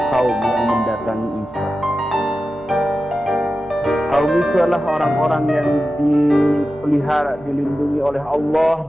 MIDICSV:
0, 0, Header, 1, 2, 480
1, 0, Start_track
1, 0, Key_signature, -2, "minor"
1, 0, Tempo, 569801
1, 1318, Time_signature, 4, 2, 24, 8
1, 2767, Tempo, 582524
1, 4207, Tempo, 630915
1, 5167, Tempo, 676437
1, 6876, End_track
2, 0, Start_track
2, 0, Title_t, "Grand piano"
2, 0, Program_c, 0, 0
2, 0, Control_c, 0, 64, 127
2, 0, Note_on_c, 0, 26, 71
2, 0, Note_on_c, 0, 38, 83
2, 0, Note_on_c, 0, 54, 64
2, 0, Note_on_c, 0, 57, 67
2, 0, Note_on_c, 0, 62, 66
2, 0, Note_on_c, 0, 74, 92
2, 0, Note_on_c, 0, 75, 100
2, 0, Note_on_c, 0, 78, 91
2, 0, Note_on_c, 0, 79, 109
2, 0, Note_on_c, 0, 81, 112
2, 6, Note_on_c, 0, 82, 113
2, 109, Note_off_c, 0, 81, 0
2, 109, Note_on_c, 0, 81, 111
2, 126, Note_off_c, 0, 82, 0
2, 237, Note_off_c, 0, 81, 0
2, 244, Note_off_c, 0, 79, 0
2, 244, Note_on_c, 0, 79, 109
2, 319, Note_off_c, 0, 38, 0
2, 332, Note_off_c, 0, 54, 0
2, 335, Note_off_c, 0, 57, 0
2, 335, Note_off_c, 0, 62, 0
2, 337, Note_off_c, 0, 26, 0
2, 354, Note_on_c, 0, 81, 125
2, 363, Note_off_c, 0, 79, 0
2, 366, Note_off_c, 0, 78, 0
2, 366, Note_on_c, 0, 38, 67
2, 366, Note_on_c, 0, 78, 102
2, 367, Note_off_c, 0, 74, 0
2, 367, Note_on_c, 0, 74, 102
2, 369, Note_on_c, 0, 26, 75
2, 475, Note_off_c, 0, 78, 0
2, 476, Note_off_c, 0, 74, 0
2, 477, Note_off_c, 0, 81, 0
2, 477, Note_on_c, 0, 82, 122
2, 576, Note_on_c, 0, 84, 121
2, 585, Note_on_c, 0, 78, 88
2, 586, Note_on_c, 0, 81, 90
2, 597, Note_off_c, 0, 82, 0
2, 838, Note_on_c, 0, 57, 61
2, 840, Note_on_c, 0, 54, 61
2, 843, Note_on_c, 0, 62, 66
2, 1277, Note_off_c, 0, 78, 0
2, 1278, Note_off_c, 0, 81, 0
2, 1285, Note_off_c, 0, 57, 0
2, 1286, Note_off_c, 0, 54, 0
2, 1288, Note_off_c, 0, 62, 0
2, 1291, Note_off_c, 0, 38, 0
2, 1292, Note_off_c, 0, 26, 0
2, 1296, Note_on_c, 0, 82, 100
2, 1305, Note_on_c, 0, 79, 81
2, 1306, Note_off_c, 0, 84, 0
2, 1307, Note_on_c, 0, 43, 80
2, 1309, Note_on_c, 0, 74, 86
2, 1311, Note_on_c, 0, 31, 78
2, 1335, Control_c, 0, 64, 0
2, 1338, Note_off_c, 0, 75, 0
2, 1451, Control_c, 0, 64, 127
2, 1537, Note_off_c, 0, 79, 0
2, 1538, Note_on_c, 0, 84, 123
2, 1539, Note_off_c, 0, 74, 0
2, 1549, Note_off_c, 0, 82, 0
2, 1671, Note_off_c, 0, 84, 0
2, 1673, Note_on_c, 0, 82, 127
2, 1780, Note_on_c, 0, 81, 127
2, 1794, Note_on_c, 0, 55, 69
2, 1799, Note_on_c, 0, 58, 69
2, 1800, Note_off_c, 0, 82, 0
2, 1802, Note_on_c, 0, 62, 71
2, 2248, Note_off_c, 0, 55, 0
2, 2250, Note_off_c, 0, 58, 0
2, 2252, Note_off_c, 0, 43, 0
2, 2252, Note_off_c, 0, 62, 0
2, 2254, Note_off_c, 0, 31, 0
2, 2264, Note_on_c, 0, 79, 127
2, 2272, Note_on_c, 0, 70, 96
2, 2275, Note_off_c, 0, 81, 0
2, 2275, Note_on_c, 0, 31, 72
2, 2275, Note_on_c, 0, 43, 71
2, 2276, Note_on_c, 0, 74, 102
2, 2611, Note_off_c, 0, 70, 0
2, 2614, Note_off_c, 0, 74, 0
2, 2621, Note_on_c, 0, 77, 106
2, 2633, Note_off_c, 0, 79, 0
2, 2747, Note_on_c, 0, 79, 108
2, 2754, Note_off_c, 0, 77, 0
2, 2755, Note_on_c, 0, 55, 65
2, 2755, Note_on_c, 0, 74, 93
2, 2756, Note_on_c, 0, 58, 68
2, 2760, Note_on_c, 0, 70, 93
2, 2762, Note_on_c, 0, 62, 63
2, 3095, Note_off_c, 0, 74, 0
2, 3097, Note_off_c, 0, 70, 0
2, 3111, Note_on_c, 0, 74, 117
2, 3117, Note_off_c, 0, 79, 0
2, 3205, Note_on_c, 0, 27, 71
2, 3207, Note_off_c, 0, 55, 0
2, 3207, Note_off_c, 0, 58, 0
2, 3210, Note_off_c, 0, 62, 0
2, 3211, Note_off_c, 0, 31, 0
2, 3211, Note_off_c, 0, 43, 0
2, 3226, Note_on_c, 0, 70, 123
2, 3235, Note_on_c, 0, 63, 96
2, 3237, Note_on_c, 0, 67, 95
2, 3238, Note_off_c, 0, 74, 0
2, 3240, Note_on_c, 0, 39, 80
2, 3259, Control_c, 0, 64, 0
2, 3390, Control_c, 0, 64, 127
2, 3460, Note_off_c, 0, 63, 0
2, 3461, Note_off_c, 0, 67, 0
2, 3464, Note_on_c, 0, 74, 122
2, 3472, Note_off_c, 0, 70, 0
2, 3586, Note_on_c, 0, 72, 106
2, 3591, Note_off_c, 0, 74, 0
2, 3698, Note_on_c, 0, 74, 122
2, 3712, Note_off_c, 0, 72, 0
2, 3716, Note_on_c, 0, 55, 65
2, 3716, Note_on_c, 0, 58, 58
2, 3724, Note_on_c, 0, 63, 68
2, 4073, Note_off_c, 0, 74, 0
2, 4079, Note_on_c, 0, 75, 100
2, 4157, Note_off_c, 0, 27, 0
2, 4173, Note_off_c, 0, 55, 0
2, 4173, Note_off_c, 0, 58, 0
2, 4175, Note_off_c, 0, 39, 0
2, 4177, Note_off_c, 0, 63, 0
2, 4201, Note_on_c, 0, 77, 120
2, 4204, Note_off_c, 0, 75, 0
2, 4212, Note_on_c, 0, 24, 74
2, 4212, Note_on_c, 0, 55, 61
2, 4213, Note_on_c, 0, 36, 76
2, 4219, Note_on_c, 0, 57, 64
2, 4220, Note_on_c, 0, 63, 63
2, 4222, Control_c, 0, 64, 0
2, 4348, Control_c, 0, 64, 127
2, 4552, Note_off_c, 0, 77, 0
2, 4552, Note_on_c, 0, 75, 99
2, 4646, Note_off_c, 0, 55, 0
2, 4649, Note_off_c, 0, 57, 0
2, 4650, Note_off_c, 0, 63, 0
2, 4661, Note_on_c, 0, 74, 100
2, 4662, Note_off_c, 0, 24, 0
2, 4663, Note_off_c, 0, 36, 0
2, 4666, Note_on_c, 0, 69, 70
2, 4667, Note_on_c, 0, 54, 52
2, 4667, Note_on_c, 0, 66, 73
2, 4669, Note_on_c, 0, 26, 63
2, 4672, Note_off_c, 0, 75, 0
2, 4672, Note_on_c, 0, 38, 75
2, 4673, Note_on_c, 0, 57, 55
2, 4682, Note_on_c, 0, 62, 48
2, 4687, Control_c, 0, 64, 0
2, 4801, Control_c, 0, 64, 127
2, 5010, Note_off_c, 0, 69, 0
2, 5011, Note_off_c, 0, 66, 0
2, 5034, Note_off_c, 0, 74, 0
2, 5040, Note_on_c, 0, 69, 87
2, 5133, Note_off_c, 0, 54, 0
2, 5136, Note_off_c, 0, 57, 0
2, 5141, Note_off_c, 0, 62, 0
2, 5150, Note_off_c, 0, 26, 0
2, 5151, Note_off_c, 0, 38, 0
2, 5167, Note_off_c, 0, 69, 0
2, 5171, Note_on_c, 0, 67, 98
2, 5180, Note_on_c, 0, 62, 70
2, 5181, Control_c, 0, 64, 0
2, 5182, Note_on_c, 0, 58, 66
2, 5184, Note_on_c, 0, 43, 65
2, 5185, Note_on_c, 0, 31, 72
2, 5298, Control_c, 0, 64, 127
2, 5656, Note_off_c, 0, 58, 0
2, 5659, Note_off_c, 0, 62, 0
2, 5666, Note_on_c, 0, 55, 62
2, 5667, Note_on_c, 0, 58, 58
2, 5669, Note_on_c, 0, 62, 62
2, 6107, Note_off_c, 0, 55, 0
2, 6108, Note_off_c, 0, 58, 0
2, 6109, Note_off_c, 0, 62, 0
2, 6110, Note_off_c, 0, 31, 0
2, 6110, Note_off_c, 0, 43, 0
2, 6127, Note_on_c, 0, 43, 64
2, 6128, Note_on_c, 0, 31, 63
2, 6609, Note_on_c, 0, 55, 53
2, 6610, Note_on_c, 0, 58, 55
2, 6615, Note_on_c, 0, 62, 61
2, 6850, Note_off_c, 0, 67, 0
2, 6876, Note_off_c, 0, 31, 0
2, 6876, Note_off_c, 0, 43, 0
2, 6876, Note_off_c, 0, 55, 0
2, 6876, Note_off_c, 0, 58, 0
2, 6876, Note_off_c, 0, 62, 0
2, 6876, End_track
0, 0, End_of_file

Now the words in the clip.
kaum yang mendatangi Isa. Kaum itu adalah orang-orang yang dipelihara, dilindungi oleh Allah